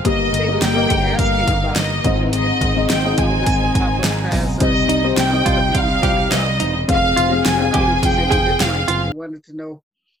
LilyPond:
<<
  \new Staff \with { instrumentName = "Violin section" } { \time 4/4 \key aes \lydian \tempo 4 = 105 ees''4 g''4 f''4 ees''8. r16 | ees''4 g''8 aes''2 r8 | ees''4 g''4 f''4 ees''8. r16 | f''4 aes''4 g''4 f''8. r16 | }
  \new Staff \with { instrumentName = "Felt piano" } { \time 4/4 \key aes \lydian <bes g' ees''>8. <bes g' ees''>8 <bes g' ees''>4.~ <bes g' ees''>16 r8 <c' aes' ees''>8~ | <c' aes' ees''>8 r16 <c' aes' ees''>8 <c' aes' ees''>4.~ <c' aes' ees''>16 r4 | <c' g' ees''>8. <c' g' c''>8 <c' g' ees''>4.~ <c' g' ees''>16 r4 | <c' aes' f''>8. <c' aes' f''>8 <c' aes' f''>4.~ <c' aes' f''>16 r4 | }
  \new Staff \with { instrumentName = "Felt piano" } { \clef bass \time 4/4 \key aes \lydian g,4. r2 aes,8~ | aes,4 r2. | c4. r2 r8 | r1 | }
  \new Staff \with { instrumentName = "Clean electric guitar" } { \time 4/4 \key aes \lydian r1 | r1 | r8 ees'16 r8. f'16 r8. g'8 r8 ees'16 r16 | r8 f'16 r8. g'16 r8. aes'8 r8 f'16 r16 | }
  \new Staff \with { instrumentName = "String section" } { \time 4/4 \key aes \lydian <g ees' bes'>2.~ <g ees' bes'>8 <aes c'>8~ | <aes c'>1 | <c g>1 | <f c' aes'>1 | }
  \new Staff \with { instrumentName = "Picked electric bass" } { \clef bass \time 4/4 \key aes \lydian g,,8 g,,8 g,,8 g,,8 g,,8 g,,8 g,,8 aes,,8~ | aes,,8 aes,,8 aes,,8 aes,,8 aes,,8 aes,,8 aes,,8 ces,8 | c,8 c,8 c,8 c,8 c,8 c,8 c,8 fes,,8 | f,,8 f,,8 f,,8 f,,8 f,,8 f,,8 f,,8 ges,,8 | }
  \new DrumStaff \with { instrumentName = "Drums" } \drummode { \time 4/4 <hh bd>8 hh8 <hh sn>8 <hh bd>8 <hh bd>8 <hh bd>8 <hh sn>8 <hh bd>8 | hh8 <hh bd>8 <hh sn>8 <hh bd>8 <hh bd>8 <hh bd>8 <hh sn>8 <hho bd sn>8 | <hh bd>8 hh8 <hh sn>8 <hh bd>8 <hh bd>8 <hh bd>8 <hh sn>8 hh8 | <hh bd>8 hh8 <hh sn>8 <hh bd>8 <hh bd>8 <hh bd>8 <hh sn>8 hh8 | }
>>